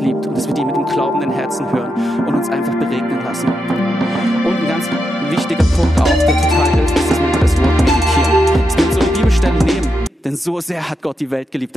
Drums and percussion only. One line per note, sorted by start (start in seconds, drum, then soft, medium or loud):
0.06 low bongo soft
0.37 low bongo soft
0.51 low bongo soft
1.28 low bongo soft
1.73 low bongo medium
2.19 low bongo soft
2.34 low bongo soft
3.47 low bongo medium
3.70 low bongo soft
4.01 low bongo soft
4.15 low bongo soft
4.92 low bongo soft
5.37 low bongo medium
5.60 kick loud
5.60 crash loud
5.75 closed hi-hat soft
5.83 low bongo medium
5.97 kick loud
5.97 closed hi-hat medium
5.97 low bongo medium
6.06 snare loud
6.20 closed hi-hat soft
6.43 closed hi-hat medium
6.65 closed hi-hat soft
6.73 kick loud
6.88 closed hi-hat medium
6.96 snare loud
7.11 closed hi-hat soft
7.11 low bongo medium
7.34 closed hi-hat medium
7.34 low bongo medium
7.41 kick loud
7.56 closed hi-hat soft
7.64 low bongo medium
7.79 kick loud
7.79 closed hi-hat medium
7.79 low bongo medium
7.87 snare loud
8.02 closed hi-hat soft
8.24 closed hi-hat medium
8.47 closed hi-hat soft
8.55 kick loud
8.55 low bongo soft
8.70 closed hi-hat medium
8.78 snare loud
8.92 kick medium
8.92 closed hi-hat soft
9.01 snare medium
9.01 low bongo medium
9.15 closed hi-hat medium
9.23 kick loud
9.38 closed hi-hat soft
9.46 low bongo soft
9.60 kick loud
9.60 closed hi-hat medium
9.60 low bongo medium
9.68 snare loud
9.83 closed hi-hat soft